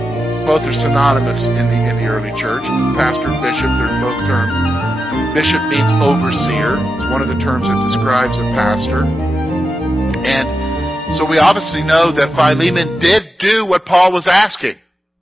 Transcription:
Already playing: A1 A2 D4 F#4 C5 D#5
0.11 D4 F4 A#4
0.15 A#1 A#2 F4 D5
0.61 G4 D#5
0.77 A#4 F5
1.09 G4 D#5
1.40 F4 D5
1.70 A4 F5
2.02 D4 G4 D#5
2.31 D#5 C6
2.48 F5 D6
2.59 D#4 F4 A4 A5
2.64 C2 C3 F4 D#6
2.78 F5 D6
2.94 D#2 D#3 D#5 C6
3.25 D2 D3 D#4 F5 D6
3.40 G5 D#6
3.56 C2 C3 A5 F6
3.84 D4 F4 A#4 A#5 G6
3.88 A#1 A#2 D4 G6
4.03 A5 C6 A6
4.19 G1 G2 A#5 G6
4.49 F1 F2 D4 A#5 F6
4.65 G5 D#6
4.81 A1 A2 A5 F6
4.96 A#5 G6
5.08 C4 D#4 A4
5.12 C2 C3 D#4 A5 C6 A6
5.43 F2 F3 A#5 G6
5.74 A2 A3 A5 F6
5.89 G5 D#6
6.05 F2 F3 F5 D6
6.21 G5 D#6
6.32 A#3 D4 F4 F5
6.36 D2 D3 A#3 D6
6.52 D#5 C6
6.68 G1 G2 D5 A#5
6.99 D2 A#3 A#5 F6
7.30 F1 F2
7.57 A#3 D4 G4
7.61 G1 G2 A#3 G5 D6
7.93 A1 A2
8.08 D#5 C6
8.23 A#1 A#2 A#3 D5 A#5
8.55 G1 G2 C5 A5
8.82 C4 D#4 G4
8.86 D#2 C4 C5 G5
9.02 A4 F5
9.17 D#2 D#3 G4 D#5
9.33 A#4 G5
9.45 F1 C4 D#4 F4 A5
9.49 F2 C5 A5
9.65 A4 F5
9.80 C2 A#4 G5
9.96 C5 A5
10.07 A#3 D4 F4 A#5
10.12 A#1 A#2 D4 D5 A#5
10.43 C2 C3
10.75 D2 D3
11.07 D#2 D#3
11.39 F2 F3
11.71 D#2 D#3
12.02 D2 D3
12.34 C2 C3
12.61 A#3 D4 F4
12.65 A#2 A#3 F4 A#4
12.97 F2 F4 A4
13.12 G4 A#4

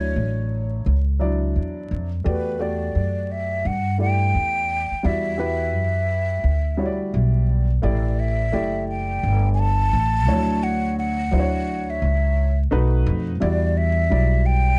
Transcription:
Already playing: D2 F#3 D4 E4 C#5
0.16 A1
0.86 C#2
1.20 F#3 D4 E4 D5
1.56 E2
1.91 F2
2.24 E2 A3 F#4 G4 B4 D5
2.59 A3 F#4 G4 D5
2.95 F#2
3.32 E5
3.65 G2 F#5
3.98 A3 E4 G4 D5 G5
4.35 E2
4.91 muted upright bass stroke
5.03 E2 G3 E4 F#4 D5 E5
5.38 E4 F#4 G4 B4
5.74 F#2
6.44 D2
6.77 G3 E4 F#4 C#5
6.86 D5
7.14 B1
7.82 A1 A3 E4 G4 D5
8.19 E5
8.52 F#1 A3 E4 G4 D5
8.89 G5
9.23 G1
9.54 G#5
9.59 A5
9.93 A1
10.27 D2 F3 D4 E4 C#5
10.33 F#3
10.63 F#5
10.99 F#5
11.31 D2 F#3 D4 E4 C5
11.39 C#5
11.90 E5
12.02 C#2
12.71 B1 A3 D#4 F#4 B4
13.06 F2
13.40 E2 G3 E4 F#4 D5
13.77 E5
14.10 B1 F#3 G3 E4 D5
14.46 G5

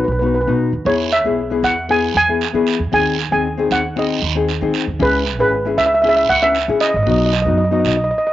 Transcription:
0.04 B1 B4
0.12 B4
0.19 B3 D#4 F#4 B4
0.27 B4
0.35 B4
0.41 B4
0.47 B2 B3 D#4 F#4
0.73 D#2
0.85 E2 B3 E4 G#4 C#5, long guiro
1.12 E5, short guiro
1.24 B1 B3 E4 G#4
1.50 B3 E4 G#4
1.63 E2 F#5, short guiro
1.89 B3 E4 G#4 G#5, long guiro
2.15 E2 G#5
2.28 B3 E4 G#4
2.41 short guiro
2.53 E3 B3 E4 G#4
2.67 short guiro
2.80 E2
2.92 D#2 C4 D#4 G#4 G#5, long guiro
3.19 short guiro
3.31 D#2 C4 D#4 G#4 G#5
3.57 C4 D#4 G#4
3.70 D#2 F#5, short guiro
3.96 C4 D#4 G#4 D#5, long guiro
4.22 D#2
4.35 C4 D#4 G#4
4.48 short guiro
4.61 D#3 C4 D#4 G#4
4.74 short guiro
4.87 D#2
4.99 C#2 C#4 E4 G#4 B4, long guiro
5.26 short guiro
5.39 G#1 C#4 E4 G#4 B4
5.65 C#4 E4 G#4
5.77 C#2 E5, short guiro
5.86 E5
5.94 E5
6.02 C#4 E4 G#4 E5, long guiro
6.09 E5
6.16 E5
6.29 C#2 F#5
6.42 C#4 E4 B4 E5
6.55 short guiro
6.68 C#3 C#4 E4 G#4
6.81 D#5, short guiro
6.89 D#5
6.94 G#1 D#5
7.03 B1 B3 D#4 D#5, long guiro
7.07 F#4 D#5
7.18 D#5
7.26 D#5
7.33 D#5, short guiro
7.42 F#2 B3 D#5
7.46 D#4 F#4 D#5
7.58 D#5
7.65 D#5
7.71 B3 D#4 F#4 D#5
7.80 D#5
7.84 B1 D#5, short guiro
7.97 D#5
8.04 D#5
8.11 D#5
8.18 D#5
8.27 D#5

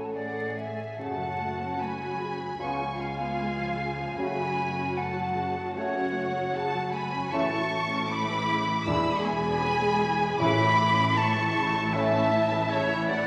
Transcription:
Already playing: A1 A2 A3 C#4 F#4 A4 C#5
0.04 A5
0.13 G#4 D5 F#5
0.57 E5 G#5
0.99 F#1 F#2 C#3 A3 C#4 F#4 F#5 A5
1.20 F#3
1.40 A3
1.61 C#4
1.80 A3 G#5 B5
2.01 F#3
2.21 C#3
2.41 F#3
2.59 C#2 C#3 B3 C#4 F4 G#5 C#6
2.81 F3
2.99 G#3 F5 G#5
3.19 B3
3.39 G#3
3.59 F3
3.79 C#3
3.98 F3
4.17 F#1 F#2 C#3 A3 C#4 F#4 G#5 B5
4.38 F#3
4.58 A3
4.78 C#4
4.97 A3 F#5 A5
5.18 F#3
5.38 C#3
5.57 F#3
5.76 C#3 A3 C#4 F#4 C#5 F#5
5.95 C#4
6.15 A3
6.34 F#3
6.54 C#3 F#5 A5
6.74 F#3
6.93 A3 G#5 B5
7.13 C#4
7.32 A1 A2 C#3 E3 A3 C#4 E4 A5 C#6
7.51 E3
7.71 A3
7.91 C#4
8.10 A3 E4 B5 D6
8.29 E3
8.48 C#3
8.67 E3
8.86 E1 E2 E3 G#3 D4 E4 G#4 B5 E6
9.07 G#3
9.24 B3 G#5 B5
9.45 D4
9.65 B3
9.84 G#3
10.04 E3
10.23 G#3
10.39 A1 A2 C#3 E3 A3 C#4 E4 B5 D6
10.62 E3
10.81 A3
10.99 C#4
11.16 A3 A5 C#6
11.36 E3
11.56 C#3
11.75 E3
11.93 E3 A3 C#4 E4 E5 A5
12.13 C#4
12.32 A3
12.52 E3
12.70 C#3 C#5 E5
12.91 E3
13.09 A3 D5 F#5

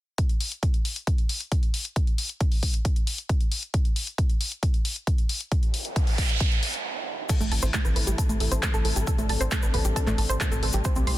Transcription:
0.18 kick, closed hi-hat
0.29 closed hi-hat
0.41 open hi-hat
0.52 closed hi-hat
0.63 kick, closed hi-hat
0.74 closed hi-hat
0.85 open hi-hat
0.96 closed hi-hat
1.07 kick, closed hi-hat
1.18 closed hi-hat
1.29 open hi-hat
1.41 closed hi-hat
1.52 kick, closed hi-hat
1.63 closed hi-hat
1.74 open hi-hat
1.85 closed hi-hat
1.96 kick, closed hi-hat
2.07 closed hi-hat
2.18 open hi-hat
2.29 closed hi-hat
2.40 kick, closed hi-hat
2.52 open hi-hat
2.63 kick, open hi-hat
2.74 closed hi-hat
2.85 kick, closed hi-hat
2.96 closed hi-hat
3.07 open hi-hat
3.18 closed hi-hat
3.29 kick, closed hi-hat
3.41 closed hi-hat
3.52 open hi-hat
3.63 closed hi-hat
3.74 kick, closed hi-hat
3.85 closed hi-hat
3.96 open hi-hat
4.07 closed hi-hat
4.18 kick, closed hi-hat
4.30 closed hi-hat
4.41 open hi-hat
4.52 closed hi-hat
4.63 kick, closed hi-hat
4.74 closed hi-hat
4.85 open hi-hat
4.96 closed hi-hat
5.07 kick, closed hi-hat
5.18 closed hi-hat
5.29 open hi-hat
5.41 closed hi-hat
5.52 kick, closed hi-hat, noise sweep
5.63 closed hi-hat
5.74 open hi-hat
5.85 closed hi-hat
5.96 kick, closed hi-hat
6.07 open hi-hat
6.18 kick, open hi-hat
6.29 closed hi-hat
6.40 kick, closed hi-hat
6.52 closed hi-hat
6.63 open hi-hat
6.74 closed hi-hat
7.29 C3 E3 A3 E4 A4, kick, closed hi-hat, crash, cabasa
7.40 A1 A3, closed hi-hat, cabasa
7.52 A1 A5, open hi-hat
7.62 A1 C5, closed hi-hat, cabasa
7.74 A3, kick, clap, closed hi-hat, cabasa
7.85 A1 B4, closed hi-hat, cabasa
7.96 A1 B4, open hi-hat
8.07 A1 G4, closed hi-hat, cabasa
8.18 A5, kick, closed hi-hat, cabasa
8.29 A1 A3, closed hi-hat, cabasa
8.40 A1 A4, open hi-hat
8.51 A1 C5, closed hi-hat, cabasa
8.63 A3, kick, clap, closed hi-hat, cabasa
8.74 A1 A4, closed hi-hat, cabasa
8.85 A1 A4, open hi-hat
8.96 A1 G4, closed hi-hat, cabasa
9.07 D4 A4, kick, closed hi-hat, cabasa
9.18 A1 A3, closed hi-hat, cabasa
9.29 A1 A5, open hi-hat
9.41 A1 C5, closed hi-hat, cabasa
9.51 A3, kick, clap, closed hi-hat, cabasa
9.62 A1 B4, closed hi-hat, cabasa
9.74 A1 B4, kick, open hi-hat
9.85 A1 G4, closed hi-hat, cabasa
9.96 A5, kick, closed hi-hat, cabasa
10.07 A1 A3, clap, closed hi-hat, cabasa
10.18 A1 A4, open hi-hat
10.29 A1 C5, closed hi-hat, cabasa
10.40 A3, kick, clap, closed hi-hat, cabasa
10.52 A1 A4, closed hi-hat, cabasa
10.63 A1 A4, open hi-hat
10.73 A1 G4, closed hi-hat, cabasa
10.84 G3 E4 G4 C5, kick, closed hi-hat, cabasa
10.95 C2 C4, closed hi-hat, cabasa
11.07 C2 C6, open hi-hat

